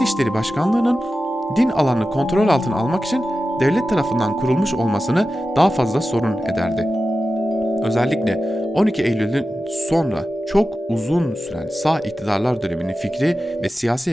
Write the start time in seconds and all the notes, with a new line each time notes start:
Already playing: C6
0.06 D4
0.19 C5
0.33 E4
0.46 F#4
0.60 C5 G5
0.73 D5
0.87 C5
1.00 E4
1.12 C5 A5
1.27 E4
1.40 C5
1.53 D5
1.66 C5
1.79 D5
1.93 C5
2.05 E4
2.18 F#3 G#5
2.32 C#5
2.45 E4 A5
2.58 F#4
2.71 C#5 B5
2.83 D5
2.96 C#5
3.10 E4
3.23 C#4 A5
3.36 C#5
3.50 E4
3.63 F#4
3.75 C#5 B5
3.89 D5
4.01 C#5 A5
4.14 E4
4.29 B3
4.42 C#5
4.55 D4
4.69 E4
4.81 C#5 G#5
4.95 D5
5.08 C#5
5.21 D4
5.34 B4 F#5
5.48 C#5
5.62 D4
5.75 E4
5.89 C#5
6.03 D5
6.16 C#5
6.29 D4
6.43 A3 E5
6.57 E4
6.69 C#5
6.82 D5
6.94 C#5 F#5
7.09 D5
7.22 C#5
7.36 G4 E5
7.51 E4 C#5
7.65 G4
7.79 C#5
7.92 D5
8.06 B4 C#5
8.20 D5
8.33 C#5
8.47 G4
8.62 E4 A4
8.76 G4
8.90 D5
9.05 E5
9.20 D5
9.35 E5
9.48 D5
9.63 G4
9.77 D5
9.93 G4
10.06 D5
10.21 E5
10.36 D5
10.50 E5
10.64 D5
10.78 G4
10.91 D4 B4
11.06 F#4
11.19 G#4 C#5
11.33 F#4
11.47 A4 D5
11.60 F#4 C#5
11.74 A4 B4
11.88 F#4
12.02 A4 C#5
12.15 F#4
12.29 G#4 D5
12.42 F#4
12.56 A4
12.69 F#4
12.83 A4 E5
12.96 F#4
13.09 B3 D5
13.23 E4 C#5
13.37 F#4 B4
13.50 E4
13.64 A4 C#5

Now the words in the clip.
İşleri Başkanlığı'nın din alanını kontrol altına almak için devlet tarafından kurulmuş olmasını daha fazla sorun ederdi. Özellikle 12 Eylül'ün sonra çok uzun süren sağ iktidarlar döneminin fikri ve siyasi